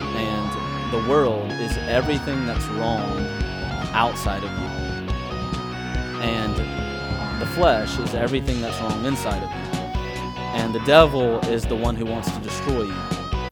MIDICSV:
0, 0, Header, 1, 6, 480
1, 0, Start_track
1, 0, Key_signature, 6, "major"
1, 0, Tempo, 421941
1, 35, Time_signature, 4, 2, 24, 8
1, 15350, End_track
2, 0, Start_track
2, 0, Title_t, "Lead electric guitar"
2, 0, Program_c, 0, 29
2, 16, Note_on_c, 0, 73, 82
2, 1422, Note_off_c, 0, 73, 0
2, 1708, Note_on_c, 0, 80, 96
2, 2271, Note_off_c, 0, 80, 0
2, 2304, Note_on_c, 0, 78, 84
2, 2660, Note_off_c, 0, 78, 0
2, 2664, Note_on_c, 0, 77, 79
2, 2900, Note_on_c, 0, 75, 82
2, 2919, Note_off_c, 0, 77, 0
2, 3132, Note_off_c, 0, 75, 0
2, 3157, Note_on_c, 0, 78, 92
2, 3390, Note_on_c, 0, 75, 77
2, 3405, Note_off_c, 0, 78, 0
2, 3615, Note_on_c, 0, 78, 92
2, 3617, Note_off_c, 0, 75, 0
2, 4217, Note_off_c, 0, 78, 0
2, 4222, Note_on_c, 0, 77, 78
2, 4342, Note_off_c, 0, 77, 0
2, 4344, Note_on_c, 0, 75, 76
2, 4705, Note_off_c, 0, 75, 0
2, 4710, Note_on_c, 0, 73, 85
2, 4816, Note_off_c, 0, 73, 0
2, 4830, Note_on_c, 0, 73, 78
2, 5066, Note_on_c, 0, 77, 91
2, 5083, Note_off_c, 0, 73, 0
2, 5310, Note_off_c, 0, 77, 0
2, 5314, Note_on_c, 0, 78, 80
2, 5652, Note_off_c, 0, 78, 0
2, 5784, Note_on_c, 0, 73, 79
2, 6015, Note_off_c, 0, 73, 0
2, 6038, Note_on_c, 0, 75, 87
2, 6486, Note_off_c, 0, 75, 0
2, 6511, Note_on_c, 0, 78, 92
2, 6989, Note_on_c, 0, 75, 94
2, 7012, Note_off_c, 0, 78, 0
2, 7442, Note_off_c, 0, 75, 0
2, 7489, Note_on_c, 0, 77, 84
2, 9122, Note_off_c, 0, 77, 0
2, 9896, Note_on_c, 0, 75, 81
2, 10357, Note_off_c, 0, 75, 0
2, 10368, Note_on_c, 0, 70, 71
2, 10592, Note_off_c, 0, 70, 0
2, 10596, Note_on_c, 0, 68, 83
2, 10834, Note_off_c, 0, 68, 0
2, 10837, Note_on_c, 0, 66, 80
2, 11307, Note_off_c, 0, 66, 0
2, 11318, Note_on_c, 0, 71, 85
2, 12718, Note_off_c, 0, 71, 0
2, 14203, Note_on_c, 0, 73, 81
2, 14435, Note_off_c, 0, 73, 0
2, 14439, Note_on_c, 0, 75, 93
2, 15137, Note_off_c, 0, 75, 0
2, 15179, Note_on_c, 0, 71, 74
2, 15350, Note_off_c, 0, 71, 0
2, 15350, End_track
3, 0, Start_track
3, 0, Title_t, "Overdriven electric guitar"
3, 0, Program_c, 1, 29
3, 0, Note_on_c, 1, 49, 86
3, 0, Note_on_c, 1, 53, 94
3, 0, Note_on_c, 1, 56, 89
3, 0, Note_on_c, 1, 59, 101
3, 0, Note_on_c, 1, 65, 94
3, 483, Note_off_c, 1, 49, 0
3, 497, Note_on_c, 1, 49, 76
3, 501, Note_off_c, 1, 53, 0
3, 506, Note_off_c, 1, 56, 0
3, 510, Note_off_c, 1, 59, 0
3, 512, Note_on_c, 1, 53, 67
3, 516, Note_off_c, 1, 65, 0
3, 524, Note_on_c, 1, 56, 74
3, 535, Note_on_c, 1, 59, 83
3, 543, Note_on_c, 1, 65, 86
3, 1693, Note_off_c, 1, 49, 0
3, 1701, Note_off_c, 1, 53, 0
3, 1707, Note_off_c, 1, 56, 0
3, 1712, Note_off_c, 1, 59, 0
3, 1716, Note_off_c, 1, 65, 0
3, 1941, Note_on_c, 1, 51, 88
3, 1957, Note_on_c, 1, 58, 97
3, 1972, Note_on_c, 1, 63, 101
3, 1983, Note_on_c, 1, 66, 93
3, 2655, Note_off_c, 1, 51, 0
3, 2667, Note_off_c, 1, 66, 0
3, 2671, Note_off_c, 1, 63, 0
3, 2672, Note_on_c, 1, 66, 87
3, 2687, Note_on_c, 1, 63, 80
3, 2693, Note_off_c, 1, 58, 0
3, 2698, Note_on_c, 1, 58, 74
3, 2714, Note_on_c, 1, 51, 72
3, 3858, Note_on_c, 1, 42, 86
3, 3867, Note_on_c, 1, 49, 97
3, 3869, Note_off_c, 1, 63, 0
3, 3872, Note_off_c, 1, 51, 0
3, 3872, Note_off_c, 1, 58, 0
3, 3876, Note_on_c, 1, 54, 94
3, 3886, Note_on_c, 1, 58, 95
3, 3896, Note_on_c, 1, 61, 97
3, 3897, Note_off_c, 1, 66, 0
3, 3902, Note_on_c, 1, 66, 105
3, 4575, Note_off_c, 1, 42, 0
3, 4578, Note_off_c, 1, 66, 0
3, 4579, Note_off_c, 1, 49, 0
3, 4582, Note_on_c, 1, 66, 90
3, 4583, Note_off_c, 1, 61, 0
3, 4589, Note_off_c, 1, 58, 0
3, 4597, Note_on_c, 1, 61, 83
3, 4604, Note_on_c, 1, 58, 91
3, 4605, Note_off_c, 1, 54, 0
3, 4609, Note_on_c, 1, 54, 75
3, 4619, Note_on_c, 1, 49, 76
3, 4625, Note_on_c, 1, 42, 78
3, 5778, Note_off_c, 1, 66, 0
3, 5780, Note_off_c, 1, 49, 0
3, 5785, Note_off_c, 1, 61, 0
3, 5785, Note_on_c, 1, 47, 97
3, 5789, Note_off_c, 1, 58, 0
3, 5792, Note_off_c, 1, 54, 0
3, 5799, Note_off_c, 1, 42, 0
3, 5803, Note_on_c, 1, 54, 102
3, 5814, Note_on_c, 1, 59, 96
3, 5821, Note_on_c, 1, 63, 99
3, 5833, Note_on_c, 1, 66, 109
3, 6499, Note_off_c, 1, 47, 0
3, 6501, Note_off_c, 1, 66, 0
3, 6509, Note_off_c, 1, 54, 0
3, 6514, Note_on_c, 1, 66, 92
3, 6518, Note_off_c, 1, 63, 0
3, 6529, Note_on_c, 1, 63, 90
3, 6534, Note_off_c, 1, 59, 0
3, 6539, Note_on_c, 1, 59, 80
3, 6551, Note_on_c, 1, 54, 66
3, 6559, Note_on_c, 1, 47, 75
3, 7465, Note_off_c, 1, 66, 0
3, 7472, Note_off_c, 1, 63, 0
3, 7474, Note_off_c, 1, 47, 0
3, 7477, Note_off_c, 1, 59, 0
3, 7478, Note_on_c, 1, 49, 96
3, 7481, Note_off_c, 1, 54, 0
3, 7486, Note_on_c, 1, 53, 97
3, 7500, Note_on_c, 1, 56, 89
3, 7508, Note_on_c, 1, 59, 94
3, 7519, Note_on_c, 1, 65, 98
3, 8174, Note_off_c, 1, 49, 0
3, 8186, Note_off_c, 1, 53, 0
3, 8188, Note_on_c, 1, 49, 72
3, 8198, Note_off_c, 1, 56, 0
3, 8199, Note_on_c, 1, 53, 76
3, 8202, Note_off_c, 1, 59, 0
3, 8207, Note_off_c, 1, 65, 0
3, 8213, Note_on_c, 1, 56, 87
3, 8224, Note_on_c, 1, 59, 82
3, 8230, Note_on_c, 1, 65, 88
3, 9383, Note_off_c, 1, 49, 0
3, 9388, Note_off_c, 1, 53, 0
3, 9395, Note_off_c, 1, 56, 0
3, 9400, Note_off_c, 1, 59, 0
3, 9403, Note_off_c, 1, 65, 0
3, 9868, Note_on_c, 1, 66, 91
3, 9875, Note_on_c, 1, 61, 88
3, 9880, Note_on_c, 1, 54, 72
3, 9883, Note_on_c, 1, 58, 81
3, 10189, Note_off_c, 1, 66, 0
3, 10192, Note_off_c, 1, 61, 0
3, 10195, Note_off_c, 1, 54, 0
3, 10196, Note_off_c, 1, 58, 0
3, 10343, Note_on_c, 1, 66, 83
3, 10346, Note_on_c, 1, 61, 77
3, 10352, Note_on_c, 1, 58, 66
3, 10355, Note_on_c, 1, 54, 65
3, 10667, Note_off_c, 1, 66, 0
3, 10668, Note_off_c, 1, 61, 0
3, 10671, Note_off_c, 1, 58, 0
3, 10673, Note_off_c, 1, 54, 0
3, 10823, Note_on_c, 1, 66, 87
3, 10832, Note_on_c, 1, 61, 90
3, 10834, Note_on_c, 1, 58, 78
3, 10840, Note_on_c, 1, 54, 65
3, 11147, Note_off_c, 1, 66, 0
3, 11151, Note_off_c, 1, 61, 0
3, 11152, Note_off_c, 1, 58, 0
3, 11155, Note_off_c, 1, 54, 0
3, 11311, Note_on_c, 1, 66, 78
3, 11318, Note_on_c, 1, 62, 76
3, 11320, Note_on_c, 1, 59, 73
3, 11326, Note_on_c, 1, 54, 67
3, 11631, Note_off_c, 1, 66, 0
3, 11634, Note_off_c, 1, 62, 0
3, 11635, Note_off_c, 1, 59, 0
3, 11638, Note_off_c, 1, 54, 0
3, 11792, Note_on_c, 1, 66, 99
3, 11796, Note_on_c, 1, 62, 84
3, 11799, Note_on_c, 1, 59, 81
3, 11805, Note_on_c, 1, 54, 65
3, 12111, Note_off_c, 1, 66, 0
3, 12113, Note_off_c, 1, 62, 0
3, 12115, Note_off_c, 1, 59, 0
3, 12117, Note_off_c, 1, 54, 0
3, 12272, Note_on_c, 1, 66, 84
3, 12275, Note_on_c, 1, 62, 80
3, 12282, Note_on_c, 1, 54, 72
3, 12283, Note_on_c, 1, 59, 70
3, 12591, Note_off_c, 1, 66, 0
3, 12592, Note_off_c, 1, 62, 0
3, 12596, Note_off_c, 1, 54, 0
3, 12596, Note_off_c, 1, 59, 0
3, 12745, Note_on_c, 1, 66, 98
3, 12753, Note_on_c, 1, 59, 79
3, 12753, Note_on_c, 1, 62, 87
3, 12756, Note_on_c, 1, 54, 73
3, 13067, Note_off_c, 1, 66, 0
3, 13071, Note_off_c, 1, 59, 0
3, 13071, Note_off_c, 1, 62, 0
3, 13073, Note_off_c, 1, 54, 0
3, 13229, Note_on_c, 1, 66, 83
3, 13231, Note_on_c, 1, 62, 73
3, 13237, Note_on_c, 1, 59, 72
3, 13239, Note_on_c, 1, 54, 74
3, 13477, Note_off_c, 1, 66, 0
3, 13478, Note_off_c, 1, 62, 0
3, 13481, Note_off_c, 1, 59, 0
3, 13482, Note_off_c, 1, 54, 0
3, 13722, Note_on_c, 1, 66, 86
3, 13724, Note_on_c, 1, 58, 89
3, 13724, Note_on_c, 1, 61, 90
3, 13730, Note_on_c, 1, 54, 82
3, 14034, Note_off_c, 1, 66, 0
3, 14035, Note_off_c, 1, 58, 0
3, 14035, Note_off_c, 1, 61, 0
3, 14038, Note_off_c, 1, 54, 0
3, 14202, Note_on_c, 1, 66, 84
3, 14204, Note_on_c, 1, 61, 79
3, 14210, Note_on_c, 1, 58, 77
3, 14218, Note_on_c, 1, 54, 66
3, 14513, Note_off_c, 1, 66, 0
3, 14515, Note_off_c, 1, 61, 0
3, 14517, Note_off_c, 1, 58, 0
3, 14521, Note_off_c, 1, 54, 0
3, 14676, Note_on_c, 1, 66, 82
3, 14681, Note_on_c, 1, 61, 95
3, 14683, Note_on_c, 1, 58, 89
3, 14689, Note_on_c, 1, 54, 73
3, 14990, Note_off_c, 1, 66, 0
3, 14992, Note_off_c, 1, 61, 0
3, 14993, Note_off_c, 1, 58, 0
3, 14996, Note_off_c, 1, 54, 0
3, 15154, Note_on_c, 1, 66, 81
3, 15160, Note_on_c, 1, 62, 77
3, 15165, Note_on_c, 1, 59, 73
3, 15169, Note_on_c, 1, 54, 73
3, 15350, Note_off_c, 1, 54, 0
3, 15350, Note_off_c, 1, 59, 0
3, 15350, Note_off_c, 1, 62, 0
3, 15350, Note_off_c, 1, 66, 0
3, 15350, End_track
4, 0, Start_track
4, 0, Title_t, "Analog synth pad"
4, 0, Program_c, 2, 89
4, 1950, Note_on_c, 2, 51, 71
4, 1952, Note_on_c, 2, 58, 65
4, 1957, Note_on_c, 2, 66, 79
4, 1958, Note_on_c, 2, 61, 67
4, 3856, Note_off_c, 2, 51, 0
4, 3860, Note_off_c, 2, 66, 0
4, 3874, Note_on_c, 2, 54, 71
4, 3893, Note_on_c, 2, 70, 82
4, 5760, Note_off_c, 2, 58, 0
4, 5763, Note_off_c, 2, 61, 0
4, 5780, Note_on_c, 2, 63, 69
4, 5784, Note_on_c, 2, 68, 79
4, 5789, Note_off_c, 2, 70, 0
4, 5790, Note_on_c, 2, 59, 63
4, 7444, Note_off_c, 2, 54, 0
4, 7455, Note_off_c, 2, 63, 0
4, 7472, Note_on_c, 2, 53, 79
4, 7485, Note_on_c, 2, 61, 70
4, 9598, Note_off_c, 2, 68, 0
4, 9601, Note_off_c, 2, 59, 0
4, 9618, Note_off_c, 2, 53, 0
4, 9624, Note_off_c, 2, 61, 0
4, 9662, Note_on_c, 2, 54, 66
4, 9663, Note_on_c, 2, 66, 80
4, 9664, Note_on_c, 2, 58, 66
4, 9671, Note_on_c, 2, 49, 72
4, 11312, Note_on_c, 2, 50, 80
4, 11319, Note_off_c, 2, 58, 0
4, 11320, Note_on_c, 2, 59, 70
4, 11322, Note_off_c, 2, 49, 0
4, 13456, Note_off_c, 2, 50, 0
4, 13460, Note_off_c, 2, 59, 0
4, 13467, Note_on_c, 2, 58, 72
4, 13471, Note_on_c, 2, 49, 72
4, 15134, Note_off_c, 2, 58, 0
4, 15136, Note_off_c, 2, 49, 0
4, 15161, Note_on_c, 2, 59, 71
4, 15168, Note_on_c, 2, 50, 73
4, 15350, Note_off_c, 2, 50, 0
4, 15350, Note_off_c, 2, 54, 0
4, 15350, Note_off_c, 2, 59, 0
4, 15350, Note_off_c, 2, 66, 0
4, 15350, End_track
5, 0, Start_track
5, 0, Title_t, "Picked electric bass"
5, 0, Program_c, 3, 34
5, 34, Note_on_c, 3, 37, 87
5, 259, Note_off_c, 3, 37, 0
5, 266, Note_on_c, 3, 37, 80
5, 495, Note_off_c, 3, 37, 0
5, 504, Note_on_c, 3, 37, 83
5, 734, Note_off_c, 3, 37, 0
5, 743, Note_on_c, 3, 37, 83
5, 973, Note_off_c, 3, 37, 0
5, 989, Note_on_c, 3, 37, 86
5, 1217, Note_off_c, 3, 37, 0
5, 1228, Note_on_c, 3, 37, 79
5, 1456, Note_off_c, 3, 37, 0
5, 1470, Note_on_c, 3, 44, 93
5, 1698, Note_off_c, 3, 44, 0
5, 1708, Note_on_c, 3, 49, 82
5, 1937, Note_off_c, 3, 49, 0
5, 1951, Note_on_c, 3, 39, 92
5, 2178, Note_off_c, 3, 39, 0
5, 2186, Note_on_c, 3, 39, 73
5, 2416, Note_off_c, 3, 39, 0
5, 2432, Note_on_c, 3, 39, 81
5, 2659, Note_off_c, 3, 39, 0
5, 2668, Note_on_c, 3, 39, 79
5, 2897, Note_off_c, 3, 39, 0
5, 2917, Note_on_c, 3, 51, 92
5, 3366, Note_off_c, 3, 51, 0
5, 3394, Note_on_c, 3, 49, 89
5, 3621, Note_off_c, 3, 49, 0
5, 3636, Note_on_c, 3, 44, 79
5, 3879, Note_on_c, 3, 30, 88
5, 3896, Note_off_c, 3, 44, 0
5, 4103, Note_off_c, 3, 30, 0
5, 4120, Note_on_c, 3, 30, 87
5, 4344, Note_off_c, 3, 30, 0
5, 4363, Note_on_c, 3, 30, 88
5, 4585, Note_off_c, 3, 30, 0
5, 4604, Note_on_c, 3, 30, 83
5, 4826, Note_off_c, 3, 30, 0
5, 4841, Note_on_c, 3, 30, 94
5, 5065, Note_off_c, 3, 30, 0
5, 5078, Note_on_c, 3, 30, 87
5, 5303, Note_off_c, 3, 30, 0
5, 5313, Note_on_c, 3, 37, 93
5, 5541, Note_off_c, 3, 37, 0
5, 5559, Note_on_c, 3, 42, 78
5, 5784, Note_off_c, 3, 42, 0
5, 5805, Note_on_c, 3, 35, 97
5, 6027, Note_off_c, 3, 35, 0
5, 6035, Note_on_c, 3, 35, 84
5, 6262, Note_off_c, 3, 35, 0
5, 6277, Note_on_c, 3, 35, 82
5, 6503, Note_off_c, 3, 35, 0
5, 6527, Note_on_c, 3, 35, 90
5, 6749, Note_off_c, 3, 35, 0
5, 6767, Note_on_c, 3, 47, 93
5, 7213, Note_off_c, 3, 47, 0
5, 7242, Note_on_c, 3, 35, 94
5, 7467, Note_off_c, 3, 35, 0
5, 7485, Note_on_c, 3, 37, 93
5, 7708, Note_off_c, 3, 37, 0
5, 7717, Note_on_c, 3, 37, 94
5, 7944, Note_off_c, 3, 37, 0
5, 7964, Note_on_c, 3, 37, 83
5, 8188, Note_off_c, 3, 37, 0
5, 8204, Note_on_c, 3, 37, 90
5, 8428, Note_off_c, 3, 37, 0
5, 8445, Note_on_c, 3, 37, 86
5, 8668, Note_off_c, 3, 37, 0
5, 8681, Note_on_c, 3, 37, 92
5, 8906, Note_off_c, 3, 37, 0
5, 8918, Note_on_c, 3, 37, 88
5, 9145, Note_off_c, 3, 37, 0
5, 9159, Note_on_c, 3, 44, 91
5, 9386, Note_off_c, 3, 44, 0
5, 9392, Note_on_c, 3, 49, 90
5, 9622, Note_off_c, 3, 49, 0
5, 9644, Note_on_c, 3, 30, 93
5, 9800, Note_off_c, 3, 30, 0
5, 9872, Note_on_c, 3, 30, 75
5, 10032, Note_off_c, 3, 30, 0
5, 10114, Note_on_c, 3, 30, 82
5, 10273, Note_off_c, 3, 30, 0
5, 10351, Note_on_c, 3, 30, 75
5, 10511, Note_off_c, 3, 30, 0
5, 10595, Note_on_c, 3, 30, 94
5, 10754, Note_off_c, 3, 30, 0
5, 10832, Note_on_c, 3, 30, 83
5, 10992, Note_off_c, 3, 30, 0
5, 11074, Note_on_c, 3, 34, 82
5, 11233, Note_off_c, 3, 34, 0
5, 11321, Note_on_c, 3, 35, 84
5, 11478, Note_off_c, 3, 35, 0
5, 11550, Note_on_c, 3, 35, 100
5, 11711, Note_off_c, 3, 35, 0
5, 11796, Note_on_c, 3, 35, 82
5, 11955, Note_off_c, 3, 35, 0
5, 12036, Note_on_c, 3, 35, 79
5, 12195, Note_off_c, 3, 35, 0
5, 12279, Note_on_c, 3, 38, 77
5, 12437, Note_off_c, 3, 38, 0
5, 12517, Note_on_c, 3, 35, 85
5, 12675, Note_off_c, 3, 35, 0
5, 12764, Note_on_c, 3, 35, 90
5, 12920, Note_off_c, 3, 35, 0
5, 13003, Note_on_c, 3, 35, 89
5, 13159, Note_off_c, 3, 35, 0
5, 13239, Note_on_c, 3, 35, 88
5, 13396, Note_off_c, 3, 35, 0
5, 13483, Note_on_c, 3, 30, 102
5, 13639, Note_off_c, 3, 30, 0
5, 13727, Note_on_c, 3, 30, 83
5, 13881, Note_off_c, 3, 30, 0
5, 13966, Note_on_c, 3, 30, 85
5, 14120, Note_off_c, 3, 30, 0
5, 14203, Note_on_c, 3, 30, 90
5, 14358, Note_off_c, 3, 30, 0
5, 14438, Note_on_c, 3, 30, 91
5, 14595, Note_off_c, 3, 30, 0
5, 14677, Note_on_c, 3, 30, 91
5, 14833, Note_off_c, 3, 30, 0
5, 14913, Note_on_c, 3, 30, 89
5, 15070, Note_off_c, 3, 30, 0
5, 15163, Note_on_c, 3, 35, 86
5, 15317, Note_off_c, 3, 35, 0
5, 15350, End_track
6, 0, Start_track
6, 0, Title_t, "Drums"
6, 1949, Note_on_c, 9, 43, 84
6, 1953, Note_on_c, 9, 36, 101
6, 2062, Note_off_c, 9, 43, 0
6, 2067, Note_off_c, 9, 36, 0
6, 2190, Note_on_c, 9, 43, 72
6, 2304, Note_off_c, 9, 43, 0
6, 2317, Note_on_c, 9, 43, 80
6, 2431, Note_off_c, 9, 43, 0
6, 2435, Note_on_c, 9, 43, 87
6, 2436, Note_on_c, 9, 38, 74
6, 2549, Note_off_c, 9, 43, 0
6, 2550, Note_off_c, 9, 38, 0
6, 2916, Note_on_c, 9, 36, 96
6, 2920, Note_on_c, 9, 43, 77
6, 3030, Note_off_c, 9, 36, 0
6, 3034, Note_off_c, 9, 43, 0
6, 3278, Note_on_c, 9, 43, 76
6, 3391, Note_off_c, 9, 43, 0
6, 3520, Note_on_c, 9, 43, 68
6, 3633, Note_off_c, 9, 43, 0
6, 3638, Note_on_c, 9, 43, 81
6, 3752, Note_off_c, 9, 43, 0
6, 3875, Note_on_c, 9, 36, 101
6, 3875, Note_on_c, 9, 43, 78
6, 3989, Note_off_c, 9, 36, 0
6, 3989, Note_off_c, 9, 43, 0
6, 4118, Note_on_c, 9, 43, 76
6, 4232, Note_off_c, 9, 43, 0
6, 4239, Note_on_c, 9, 43, 82
6, 4353, Note_off_c, 9, 43, 0
6, 4366, Note_on_c, 9, 43, 90
6, 4368, Note_on_c, 9, 38, 85
6, 4480, Note_off_c, 9, 43, 0
6, 4481, Note_off_c, 9, 38, 0
6, 4843, Note_on_c, 9, 36, 92
6, 4844, Note_on_c, 9, 43, 81
6, 4956, Note_off_c, 9, 36, 0
6, 4958, Note_off_c, 9, 43, 0
6, 5204, Note_on_c, 9, 43, 79
6, 5318, Note_off_c, 9, 43, 0
6, 5444, Note_on_c, 9, 43, 76
6, 5558, Note_off_c, 9, 43, 0
6, 5567, Note_on_c, 9, 43, 81
6, 5681, Note_off_c, 9, 43, 0
6, 5804, Note_on_c, 9, 36, 106
6, 5807, Note_on_c, 9, 43, 85
6, 5918, Note_off_c, 9, 36, 0
6, 5921, Note_off_c, 9, 43, 0
6, 6050, Note_on_c, 9, 43, 82
6, 6164, Note_off_c, 9, 43, 0
6, 6165, Note_on_c, 9, 43, 81
6, 6279, Note_off_c, 9, 43, 0
6, 6284, Note_on_c, 9, 43, 88
6, 6285, Note_on_c, 9, 38, 80
6, 6398, Note_off_c, 9, 43, 0
6, 6399, Note_off_c, 9, 38, 0
6, 6765, Note_on_c, 9, 36, 93
6, 6772, Note_on_c, 9, 43, 77
6, 6879, Note_off_c, 9, 36, 0
6, 6886, Note_off_c, 9, 43, 0
6, 7125, Note_on_c, 9, 43, 82
6, 7238, Note_off_c, 9, 43, 0
6, 7365, Note_on_c, 9, 43, 81
6, 7479, Note_off_c, 9, 43, 0
6, 7482, Note_on_c, 9, 36, 101
6, 7483, Note_on_c, 9, 43, 79
6, 7596, Note_off_c, 9, 36, 0
6, 7597, Note_off_c, 9, 43, 0
6, 7719, Note_on_c, 9, 43, 89
6, 7833, Note_off_c, 9, 43, 0
6, 8084, Note_on_c, 9, 43, 81
6, 8084, Note_on_c, 9, 47, 81
6, 8198, Note_off_c, 9, 43, 0
6, 8198, Note_off_c, 9, 47, 0
6, 8202, Note_on_c, 9, 43, 86
6, 8315, Note_off_c, 9, 43, 0
6, 8322, Note_on_c, 9, 43, 67
6, 8435, Note_off_c, 9, 43, 0
6, 8445, Note_on_c, 9, 47, 75
6, 8559, Note_off_c, 9, 47, 0
6, 8680, Note_on_c, 9, 43, 80
6, 8681, Note_on_c, 9, 36, 106
6, 8794, Note_off_c, 9, 43, 0
6, 8795, Note_off_c, 9, 36, 0
6, 8921, Note_on_c, 9, 43, 68
6, 9034, Note_off_c, 9, 43, 0
6, 9041, Note_on_c, 9, 43, 81
6, 9155, Note_off_c, 9, 43, 0
6, 9161, Note_on_c, 9, 38, 76
6, 9275, Note_off_c, 9, 38, 0
6, 9279, Note_on_c, 9, 43, 80
6, 9393, Note_off_c, 9, 43, 0
6, 9402, Note_on_c, 9, 38, 58
6, 9515, Note_off_c, 9, 38, 0
6, 9522, Note_on_c, 9, 43, 83
6, 9635, Note_off_c, 9, 43, 0
6, 9641, Note_on_c, 9, 36, 106
6, 9645, Note_on_c, 9, 49, 109
6, 9755, Note_off_c, 9, 36, 0
6, 9759, Note_off_c, 9, 49, 0
6, 10119, Note_on_c, 9, 42, 71
6, 10120, Note_on_c, 9, 38, 106
6, 10232, Note_off_c, 9, 42, 0
6, 10234, Note_off_c, 9, 38, 0
6, 10359, Note_on_c, 9, 38, 30
6, 10473, Note_off_c, 9, 38, 0
6, 10593, Note_on_c, 9, 42, 65
6, 10597, Note_on_c, 9, 36, 106
6, 10707, Note_off_c, 9, 42, 0
6, 10711, Note_off_c, 9, 36, 0
6, 10959, Note_on_c, 9, 38, 27
6, 11071, Note_on_c, 9, 42, 68
6, 11072, Note_off_c, 9, 38, 0
6, 11073, Note_on_c, 9, 38, 106
6, 11185, Note_off_c, 9, 42, 0
6, 11186, Note_off_c, 9, 38, 0
6, 11318, Note_on_c, 9, 36, 96
6, 11431, Note_off_c, 9, 36, 0
6, 11557, Note_on_c, 9, 42, 75
6, 11671, Note_off_c, 9, 42, 0
6, 12038, Note_on_c, 9, 42, 69
6, 12040, Note_on_c, 9, 38, 105
6, 12152, Note_off_c, 9, 42, 0
6, 12153, Note_off_c, 9, 38, 0
6, 12516, Note_on_c, 9, 42, 64
6, 12519, Note_on_c, 9, 36, 110
6, 12630, Note_off_c, 9, 42, 0
6, 12633, Note_off_c, 9, 36, 0
6, 12997, Note_on_c, 9, 42, 70
6, 12998, Note_on_c, 9, 38, 109
6, 13111, Note_off_c, 9, 42, 0
6, 13112, Note_off_c, 9, 38, 0
6, 13240, Note_on_c, 9, 36, 81
6, 13354, Note_off_c, 9, 36, 0
6, 13474, Note_on_c, 9, 42, 63
6, 13479, Note_on_c, 9, 36, 117
6, 13588, Note_off_c, 9, 42, 0
6, 13592, Note_off_c, 9, 36, 0
6, 13959, Note_on_c, 9, 42, 73
6, 13960, Note_on_c, 9, 38, 112
6, 14073, Note_off_c, 9, 42, 0
6, 14074, Note_off_c, 9, 38, 0
6, 14433, Note_on_c, 9, 42, 64
6, 14440, Note_on_c, 9, 36, 104
6, 14547, Note_off_c, 9, 42, 0
6, 14554, Note_off_c, 9, 36, 0
6, 14916, Note_on_c, 9, 42, 66
6, 14917, Note_on_c, 9, 38, 100
6, 15030, Note_off_c, 9, 42, 0
6, 15031, Note_off_c, 9, 38, 0
6, 15162, Note_on_c, 9, 36, 107
6, 15275, Note_off_c, 9, 36, 0
6, 15350, End_track
0, 0, End_of_file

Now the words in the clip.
And the world is everything that's wrong outside of you. And the flesh is everything that's wrong inside of you. And the devil is the one who wants to destroy you.